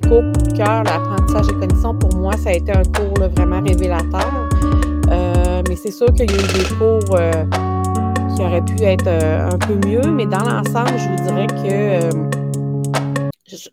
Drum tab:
HH |x-----xxxx--x---------x-x---x---|x-----x-x---x---x-----x-x---x---|x-----xxxx--x---------x-x---x---|x-----x-x---x---x-----x-x---x---|
CP |----------------x---------------|------------------------x-------|----------------x---------------|--------------------------------|
SD |------------r---------------r---|------------r---------------r---|------------r---------------r---|------------r-----------oooooooo|
BD |o-----o---------------o---o-----|o-----o-------------o-------o---|o-----o---------------o---o-----|o-----o-------------o-----------|

HH |x-----xxxx--x---------x-x---x---|x-----x-x---x---x-----x-x---x---|x-----xxxx--x---------x-x---x---|x-----x-x---x---x-----x-x---x---|
CP |----------------x---------------|------------------------x-------|----------------x---------------|------------------------x-------|
SD |------------r---------------r---|------------r---------------r---|------------r---------------r---|------------r---------------r---|
BD |--------------------------------|--------------------------------|--------------------------------|--------------------------------|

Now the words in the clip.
cours coup de cœur. L'apprentissage et connaissance, pour moi, ça a été un cours vraiment révélateur. Euh, mais c'est sûr qu'il y a eu des cours qui auraient pu être un peu mieux. Mais dans l'ensemble, je vous dirais que je,